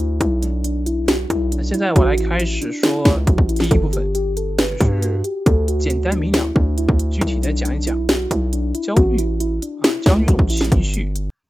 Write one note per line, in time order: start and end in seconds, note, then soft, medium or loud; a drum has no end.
0.00 0.19 D2 loud
0.00 0.18 E4 medium
0.21 1.26 B1 loud
0.21 0.40 E4 medium
0.21 kick loud
0.21 closed hi-hat medium
0.43 0.62 D4 medium
0.43 closed hi-hat medium
0.64 0.84 D4 medium
0.64 closed hi-hat medium
0.86 1.05 E4 medium
0.86 closed hi-hat medium
1.08 1.27 F#4 medium
1.08 snare loud
1.08 closed hi-hat medium
1.30 1.72 B1 loud
1.30 1.49 E4 medium
1.30 kick medium
1.30 closed hi-hat medium
1.52 1.71 D4 medium
1.52 closed hi-hat medium
1.74 1.93 E4 medium
1.74 closed hi-hat medium
1.96 2.59 A1 loud
1.96 2.15 F#4 loud
1.96 kick loud
1.96 closed hi-hat medium
2.18 2.37 E4 medium
2.18 closed hi-hat medium
2.40 2.59 E4 medium
2.40 closed hi-hat medium
2.61 2.81 D4 medium
2.61 closed hi-hat medium
2.83 3.14 E4 medium
2.83 snare loud
2.83 closed hi-hat medium
3.05 3.26 C#2 loud
3.05 kick medium
3.05 snare loud
3.16 3.26 E4 medium
3.27 3.38 A1 loud
3.27 3.46 F#4 medium
3.27 kick medium
3.27 closed hi-hat medium
3.38 3.70 A1 loud
3.38 kick medium
3.49 3.68 E4 medium
3.49 closed hi-hat medium
3.49 open hi-hat medium
3.56 snare medium
3.56 closed hi-hat medium
3.64 closed hi-hat medium
3.71 4.77 G1 loud
3.71 3.90 A4 loud
3.71 kick loud
3.71 closed hi-hat medium
3.93 4.12 G4 medium
3.93 closed hi-hat medium
4.15 4.34 G4 medium
4.15 closed hi-hat medium
4.37 4.56 A4 medium
4.37 closed hi-hat medium
4.58 4.78 B4 medium
4.58 snare loud
4.58 closed hi-hat medium
4.81 5.23 G2 loud
4.81 5.00 G4 medium
4.81 kick medium
4.81 closed hi-hat medium
5.02 5.22 F#4 medium
5.02 closed hi-hat medium
5.24 5.43 G4 medium
5.24 closed hi-hat medium
5.46 6.52 D2 loud
5.46 5.65 A4 loud
5.46 kick loud
5.46 closed hi-hat medium
5.68 5.87 F#4 medium
5.68 closed hi-hat medium
5.90 6.09 F#4 medium
5.90 closed hi-hat medium
6.12 6.31 D4 medium
6.12 closed hi-hat medium
6.34 6.53 E4 medium
6.34 snare loud
6.34 closed hi-hat medium
6.56 6.87 D2 loud
6.56 6.75 D4 medium
6.56 kick medium
6.77 7.19 E4 medium
6.77 closed hi-hat medium
6.89 7.20 D2 loud
6.89 kick medium
6.99 closed hi-hat medium
7.21 8.27 B1 loud
7.21 7.41 E4 loud
7.21 kick loud
7.21 closed hi-hat medium
7.43 7.62 D4 medium
7.43 closed hi-hat medium
7.65 7.84 D4 medium
7.65 closed hi-hat medium
7.87 8.06 E4 medium
7.87 closed hi-hat medium
8.09 8.28 F#4 medium
8.09 snare loud
8.09 closed hi-hat medium
8.31 8.73 B1 loud
8.31 8.50 E4 medium
8.31 kick medium
8.31 closed hi-hat medium
8.53 8.72 D4 medium
8.53 closed hi-hat medium
8.75 8.94 E4 medium
8.75 closed hi-hat medium
8.97 9.60 A1 loud
8.97 9.16 F#4 loud
8.97 kick loud
8.97 closed hi-hat medium
9.18 9.38 E4 medium
9.18 closed hi-hat medium
9.40 9.60 E4 medium
9.40 closed hi-hat medium
9.62 9.81 D4 medium
9.62 closed hi-hat medium
9.84 10.15 E4 medium
9.84 snare loud
9.84 closed hi-hat medium
10.06 10.27 C#2 loud
10.06 kick loud
10.06 snare loud
10.17 10.27 E4 medium
10.28 10.38 A1 loud
10.28 10.47 F#4 medium
10.28 kick medium
10.28 closed hi-hat medium
10.39 10.70 A1 loud
10.39 kick medium
10.50 10.69 E4 medium
10.50 closed hi-hat medium
10.50 open hi-hat medium
10.57 snare medium
10.57 closed hi-hat medium
10.64 closed hi-hat medium
10.72 11.30 G1 loud
10.72 kick loud
10.72 closed hi-hat medium
10.94 closed hi-hat medium
11.16 closed hi-hat medium